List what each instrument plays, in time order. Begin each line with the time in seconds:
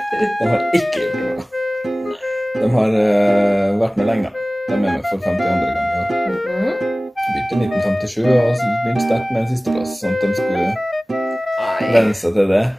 0.10 clarinet G#5
0.43 nylon-string guitar C4 F4 G#4, clarinet F5
0.80 clarinet D#5
0.97 clarinet C5
1.13 nylon-string guitar C4 F4 G#4
1.52 clarinet C5
1.84 nylon-string guitar C4 F4 G#4
2.05 clarinet G#4
2.22 clarinet C5
2.55 nylon-string guitar C4 F4 G#4
2.94 clarinet F5
3.27 nylon-string guitar C4 F4 G#4
3.97 nylon-string guitar C4 F4 G#4
4.34 clarinet C5
4.68 nylon-string guitar C4 F4 G#4, clarinet C5
4.87 clarinet G#5
5.04 clarinet F5
5.22 clarinet D#5
5.38 nylon-string guitar C4 F4 G4, clarinet F5
5.74 clarinet F5
6.09 nylon-string guitar C4 F4 G#4, clarinet F5
6.28 clarinet A#4
6.46 clarinet C5
6.80 nylon-string guitar C4 F4 G#4
7.17 clarinet G5
7.52 nylon-string guitar A#3 D#4 G4
7.71 clarinet D#5
8.24 nylon-string guitar A#3 D#4 G4, clarinet D#5
8.59 clarinet F5
8.95 nylon-string guitar A#3 D#4 G4, clarinet G5
9.66 nylon-string guitar A#3 D#4 G4
10.03 clarinet C5
10.37 nylon-string guitar C4 E4 G4
10.56 clarinet G5
10.76 clarinet E5
10.92 clarinet D#5
11.09 nylon-string guitar C4 E4 G4, clarinet E5
11.46 clarinet E5
11.80 nylon-string guitar C4 E4 G4, clarinet E5
11.99 clarinet A#4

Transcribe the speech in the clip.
De har ikke gjort det bra. De har uh, vært med lenge, da. De er med for 52. gang i år. Mhm. Begynte i 1957 og begynte sterkt med en sisteplass, sånn at de skulle venne seg til det.